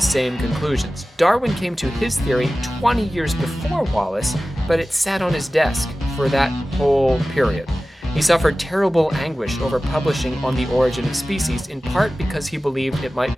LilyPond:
<<
  \new Staff \with { instrumentName = "Distorted electric guitar" } { \clef bass \time 4/4 \key fis \major \tempo 4 = 126 fis,16 r8 b,16 fis,8 fis,16 fis,16 r4 fis,16 r8 ais,16~ | ais,16 fis,16 cis8. b,8 fis,16 fis16 fis,8 e8. dis16 r16 | fis,16 r8 b,16 fis,8 fis,16 fis,16 r4 fis,16 r8 ais,16~ | ais,16 fis,16 cis8. b,8 fis,16 fis16 fis,8 e8. dis16 r16 |
fis,16 r8 b,16 fis,8 fis,16 fis,16 r4 fis,16 r8 ais,16~ | ais,16 fis,16 cis8. b,16 cis8 b,16 fis,16 ais,8 cis8. dis16 | fis,16 r8 b,16 fis,8 fis,16 fis,16 r4 fis,16 r8 ais,16 | }
  \new Staff \with { instrumentName = "Overdriven electric guitar" } { \clef bass \time 4/4 \key fis \major fis,16 r8 b,16 fis,8 fis,16 fis,16 r4 fis,16 r8 ais,16~ | ais,16 fis,16 cis8. b,8 fis,16 fis16 fis,8 e8. dis16 r16 | fis,16 r8 b,16 fis,8 fis,16 fis,16 r4 fis,16 r8 ais,16~ | ais,16 fis,16 cis8. b,8 fis,16 fis16 fis,8 e8. dis16 r16 |
fis,16 r8 b,16 fis,8 fis,16 fis,16 r4 fis,16 r8 ais,16~ | ais,16 fis,16 cis8. b,16 cis8 b,16 fis,16 ais,8 cis8. dis16 | fis,16 r8 b,16 fis,8 fis,16 fis,16 r4 fis,16 r8 ais,16 | }
  \new Staff \with { instrumentName = "Fingered electric bass" } { \clef bass \time 4/4 \key fis \major fis,,16 r8 b,,16 fis,,8 fis,,16 fis,,16 r4 fis,,16 r8 ais,,16~ | ais,,16 fis,,16 cis,8. b,,8 fis,,16 fis,16 fis,,8 e,8. dis,16 r16 | fis,,16 r8 b,,16 fis,,8 fis,,16 fis,,16 r4 fis,,16 r8 ais,,16~ | ais,,16 fis,,16 cis,8. b,,8 fis,,16 fis,16 fis,,8 e,8. dis,16 r16 |
fis,,16 r8 b,,16 fis,,8 fis,,16 fis,,16 r4 fis,,16 r8 ais,,16~ | ais,,16 fis,,16 cis,8. b,,16 cis,8 b,,16 fis,,16 ais,,8 cis,8. dis,16 | fis,,16 r8 b,,16 fis,,8 fis,,16 fis,,16 r4 fis,,16 r8 ais,,16 | }
  \new DrumStaff \with { instrumentName = "Drums" } \drummode { \time 4/4 <cymc bd>8. bd16 <hho sn>8 bd8 hho4 <hho sn>8. bd16 | <hho bd>8 bd8 <hho sn>16 bd8. <hho bd>8. bd16 <hho sn>8 bd8 | <hho bd>8. <bd sn>16 <hho sn>8 bd8 hho8. sn16 <hho sn>8. bd16 | <hho bd>8 bd8 <hho sn>16 bd8. <hho bd>8. bd16 <hho sn>8 bd8 |
<hho bd>8. bd16 <hho sn>8 bd8 hho4 <hho sn>8. bd16 | <hho bd>8 bd8 <hho sn>16 bd8. <hho bd>8. sn16 <hho sn>8. bd16 | <hho bd>8. bd16 <hho sn>8 bd8 hho4 <hho sn>8. bd16 | }
>>